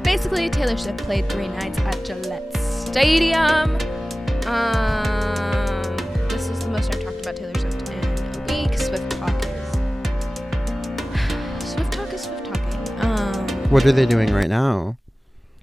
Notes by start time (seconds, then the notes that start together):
Already playing: G3 C4 G4
0.05 A#1 D4 F4 A#4 C5, kick, closed hi-hat
0.21 closed hi-hat
0.36 A#3 C4 F4, closed hi-hat
0.52 A#1 D4 F4 A#4 C5, kick
0.67 A#3, closed hi-hat
0.84 closed hi-hat
0.98 A1 D4 F4 A#4 C5 D5, snare, closed hi-hat
1.15 A#4, kick
1.30 A#1 A#3 C4 D4 F4 A#4 C5, closed hi-hat
1.61 D#4, closed hi-hat
1.77 A1 D4 F4 A#4 C5, kick
1.92 C4 A#4, snare, closed hi-hat
2.24 D5, closed hi-hat
2.54 A#1 A#2 D4 F4 A#4 C5, kick, closed hi-hat
2.71 closed hi-hat
2.86 A#3 C4 F4, closed hi-hat
3.02 A#1 D4 F4 A#4 C5, kick
3.17 A#3, closed hi-hat
3.34 closed hi-hat
3.48 C2 D4 F4 A#4 C5 D5, closed hi-hat
3.65 A#4, kick
3.80 A#1 A#3 C4 D4 F4 A#4 C5, closed hi-hat
4.11 F4, closed hi-hat
4.27 C2 D4 F4 A#4 C5, kick
4.42 C4 D5, snare, closed hi-hat
4.74 A#1, kick, closed hi-hat
5.05 F1 F3 C4 F4 A4 C5, kick, closed hi-hat
5.21 closed hi-hat
5.36 A3 C4 F4, closed hi-hat
5.52 F1 C4 F4 A4 C5, kick
5.67 A3, closed hi-hat
5.84 closed hi-hat
5.98 G1 C4 F4 A4 C5 D5, snare, closed hi-hat
6.15 A#4, kick
6.29 F1 A3 C4 F4 A4 C5, closed hi-hat
6.61 F4, closed hi-hat
6.77 F1 C4 F4 A4 C5, kick
6.92 C4 A4, snare, closed hi-hat
7.24 C5, closed hi-hat
7.54 C2 C3 C4 D#4 G4 A#4 C5, kick, closed hi-hat
7.71 closed hi-hat
7.86 G3 C4 G4, closed hi-hat
8.02 C2 C4 D#4 G4 C5, kick
8.17 G3, closed hi-hat
8.34 closed hi-hat
8.48 D2 C4 D#4 G4 C5 D5, closed hi-hat
8.65 A#4, kick
8.80 C2 G3 C4 D#4 G4 C5, closed hi-hat
8.96 closed hi-hat
9.11 F4, snare, closed hi-hat
9.27 D2 C4 D#4 G4 C5, kick, cross-stick
9.42 C4 D5, snare, closed hi-hat
9.73 C2, kick, closed hi-hat
10.05 A#1 A#3 C4 D4 F4 A#4 C5, kick, closed hi-hat
10.21 closed hi-hat
10.36 C4, closed hi-hat
10.52 A#1 D4 F4 A#4 C5, kick
10.67 A#3 C4 F4, closed hi-hat
10.84 closed hi-hat
10.98 A1 D4 F4 A#4 C5, snare, closed hi-hat
11.15 kick
11.29 A#1 A#3 C4 D4 F4 A#4 C5, closed hi-hat
11.61 F4, closed hi-hat
11.77 A1 D4 F4 A#4 C5, kick
11.92 C4, snare, closed hi-hat
12.23 F4, closed hi-hat
12.54 A#1 A#2 D4 F4 A#4 C5, kick, closed hi-hat
12.71 closed hi-hat
12.86 C4, closed hi-hat
13.02 A#1 D4 F4 A#4 C5, kick
13.17 A#3 C4 F4, closed hi-hat
13.34 closed hi-hat
13.48 C2 D4 F4 A#4 C5, closed hi-hat
13.65 kick
13.79 A#1 A#3 C4 D4 F4 A#4 C5, closed hi-hat
14.11 F4, closed hi-hat
14.27 C2 D4 F4 A#4 C5, kick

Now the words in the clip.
Basically, Taylor Swift played three nights at Gillette Stadium. Um. This is the most I've talked about Taylor Swift in a week. Swift talk is. Swift talk is Swift talking. Um. What are they doing right now?